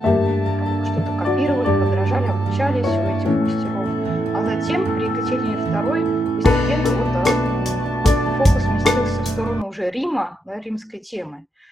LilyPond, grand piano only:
<<
  \new Staff \with { instrumentName = "Grand piano" } { \time 4/4 \key b \minor \tempo 4 = 75 <g' e''>4. <fis' d''>8 <g' d''>4. <e' cis''>8~ | <e' cis''>2. r4 | <d' a' b'>8 <d' a' b'>8 <d' a' b'>4 <d' a' d''>4 <d' a' b'>4 | }
  \new Staff \with { instrumentName = "Grand piano" } { \clef bass \time 4/4 \key b \minor <g, d bes>4. r2 r8 | <a, e cis'>8 r2. r8 | b,4. r2 r8 | }
>>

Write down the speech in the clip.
как бы что-то копировали, подражали, обучались у этих мастеров. А затем при Екатерине II постепенно вот а, фокус сместился в сторону уже Рима, да, римской темы.